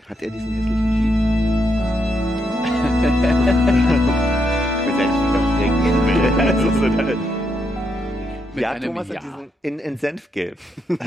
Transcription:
0.18 2.50 A1 medium
0.18 2.54 E3 medium
0.18 9.64 A3 medium
0.18 9.64 E4 medium
0.18 9.56 E5 medium
0.18 9.56 E6 medium
0.24 1.80 A3 medium
0.30 2.53 A3 medium
0.44 2.55 C#4 medium
0.50 3.48 A4 medium
1.23 2.53 C#5 medium
1.79 2.37 F#3 medium
2.35 2.56 G3 medium
2.51 4.83 B1 medium
2.51 4.86 F#3 medium
2.51 4.10 B3 loud
2.61 5.81 B3 medium
2.75 5.81 B4 medium
2.81 4.88 D4 medium
3.44 4.87 D5 medium
4.08 4.87 D4 medium
4.85 7.17 A1 medium
4.85 7.22 E3 medium
4.85 5.67 C#4 loud
5.09 7.22 C#4 medium
5.15 9.56 A3 medium
5.44 7.22 C#5 medium
5.55 9.56 A4 medium
5.66 6.36 B3 medium
5.85 8.63 A4 medium
6.36 7.20 A3 medium
6.36 6.39 B3 medium
6.84 9.62 E4 soft
7.18 9.51 G1 medium
7.18 9.15 G3 medium
7.25 9.57 G3 medium
7.68 9.55 D4 medium
7.76 10.53 F#5 medium
8.28 9.56 D5 medium

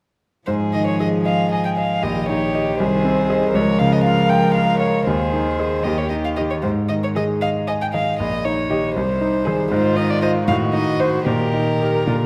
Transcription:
0.47 1.99 G#2 soft
0.47 2.04 F3 soft
0.47 1.22 G#4 soft
0.47 0.55 C5 soft
0.73 1.15 D#3 soft
0.73 0.86 D#5 soft
0.87 1.00 C#5 soft
1.00 1.41 G#4 soft
1.00 1.08 D#5 soft
1.25 2.04 G#4 soft
1.25 1.67 D#5 soft
1.25 1.51 F5 soft
1.51 1.64 D#5 soft
1.51 1.93 G#5 soft
1.65 1.70 G5 soft
1.77 2.03 D#5 soft
1.77 2.04 F5 soft
2.02 2.76 A#1 soft
2.02 2.78 D#3 soft
2.02 2.80 G4 soft
2.02 2.28 D#5 medium
2.29 2.69 D#4 soft
2.29 2.78 C#5 medium
2.55 2.77 G4 soft
2.55 2.77 D#5 soft
2.79 3.52 C2 soft
2.79 3.53 D#3 soft
2.79 3.54 G#4 soft
2.79 3.57 C5 medium
3.05 3.45 C4 soft
3.30 3.52 G#4 soft
3.30 3.52 D#5 soft
3.54 5.03 C#2 soft
3.54 5.03 F3 soft
3.54 5.08 A#4 soft
3.54 3.81 C#5 medium
3.79 4.20 C#3 soft
3.79 3.94 F5 medium
3.93 4.04 D#5 medium
4.04 4.45 F4 soft
4.04 4.31 F5 medium
4.29 4.70 F5 soft
4.29 4.54 G5 medium
4.55 4.96 A#4 soft
4.55 4.80 F5 medium
4.80 5.06 C#5 medium
4.80 5.06 F5 soft
5.07 5.82 D#2 soft
5.07 5.83 D#3 soft
5.07 5.86 G#4 soft
5.07 5.85 C5 medium
5.33 5.74 D#4 soft
5.59 5.82 G#4 soft
5.59 5.82 D#5 soft
5.84 6.61 D#2 soft
5.84 6.41 D#3 soft
5.84 6.42 G4 soft
5.84 6.00 D#5 soft
5.98 6.09 C#5 soft
6.10 6.52 D#4 soft
6.10 6.15 D#5 soft
6.25 6.30 F5 soft
6.36 6.61 G4 soft
6.36 6.42 D#5 soft
6.36 6.61 D#5 soft
6.50 6.56 C#5 soft
6.62 8.15 G#2 soft
6.62 6.70 C5 soft
6.89 7.32 D#3 soft
6.89 6.94 D#5 soft
7.04 7.09 C#5 soft
7.16 7.35 D#3 soft
7.16 7.35 G#4 soft
7.16 7.58 G#4 soft
7.16 7.24 D#5 soft
7.41 7.83 D#5 soft
7.41 7.49 F5 soft
7.68 7.73 D#5 soft
7.68 8.09 G#5 soft
7.82 7.87 G5 soft
7.94 8.13 D#3 soft
7.94 8.13 G#4 soft
7.94 8.19 D#5 soft
7.94 8.19 F5 soft
8.20 8.93 A#1 soft
8.20 8.46 D#5 medium
8.45 8.85 D#4 soft
8.45 8.95 C#5 medium
8.70 8.89 D#3 soft
8.70 8.89 G4 soft
8.70 8.93 G4 soft
8.70 8.93 D#5 soft
8.96 9.69 C2 soft
8.96 9.70 C5 medium
9.21 9.61 D#4 soft
9.46 9.65 D#3 soft
9.46 9.65 G#4 soft
9.46 9.69 G#4 soft
9.46 9.69 C5 soft
9.72 10.45 G#2 soft
9.72 10.44 D#3 soft
9.72 10.44 F4 soft
9.72 9.98 C5 medium
9.96 10.37 D#4 soft
9.96 10.12 D#5 medium
10.10 10.21 D5 medium
10.22 10.45 F4 soft
10.22 10.45 C5 soft
10.22 10.30 D#5 medium
10.48 11.24 A2 soft
10.48 11.25 D#3 soft
10.48 11.25 F#4 soft
10.48 10.56 F5 medium
10.73 11.16 D#4 soft
10.73 11.02 D#5 medium
11.00 11.24 F#4 soft
11.00 11.28 C5 medium
11.00 11.24 C5 soft
11.26 12.05 A#2 soft
11.26 12.08 D#3 soft
11.26 12.05 G4 soft
11.26 12.26 A#4 medium
11.54 11.97 D#4 soft
11.81 12.05 G4 soft
11.81 12.05 A#4 soft
12.06 12.26 A#2 soft
12.06 12.26 D3 soft
12.06 12.15 F4 soft

